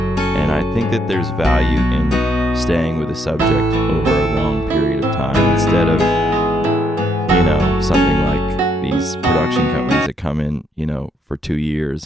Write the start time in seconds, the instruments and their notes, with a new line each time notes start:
Already playing: upright bass F#1, steel-string acoustic guitar F#2 F#3 A4
0.17 steel-string acoustic guitar C#4 A4
0.81 steel-string acoustic guitar G#2
1.12 steel-string acoustic guitar A2
1.44 upright bass B1, steel-string acoustic guitar B2 F#4
1.77 steel-string acoustic guitar F#3
2.11 steel-string acoustic guitar B3 D#4 F#4
3.39 upright bass A1, steel-string acoustic guitar A2 A4, five-string banjo E3 E4
3.73 steel-string acoustic guitar E3, five-string banjo A3
4.05 five-string banjo C4, steel-string acoustic guitar E4 A4
4.37 five-string banjo A3
4.70 five-string banjo E4
5.02 steel-string acoustic guitar A2, five-string banjo C4
5.34 upright bass G#1, steel-string acoustic guitar G#2 E3 G#3 B3 G#4, five-string banjo E3 E4
5.67 steel-string acoustic guitar E3, five-string banjo G#3
5.99 steel-string acoustic guitar G#3 B3 G#4, five-string banjo B3
6.32 five-string banjo G#3
6.64 steel-string acoustic guitar A2, five-string banjo E4
6.97 steel-string acoustic guitar G#2, five-string banjo B3
7.29 upright bass F#1, steel-string acoustic guitar F#2 A4, five-string banjo F#3 F#4
7.60 steel-string acoustic guitar F#3, five-string banjo A3
7.94 steel-string acoustic guitar C#4 A4, five-string banjo C#4
8.27 five-string banjo A3
8.59 five-string banjo F#4
8.91 five-string banjo C#4
9.23 steel-string acoustic guitar B2 F#4, five-string banjo D#3 F#4
9.56 steel-string acoustic guitar F#3, five-string banjo B3
9.89 five-string banjo C#4, steel-string acoustic guitar C#4 D#4 F#4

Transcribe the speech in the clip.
And I think that there's value in staying with a subject over a long period of time instead of, you know, something like these production companies that come in, you know, for two years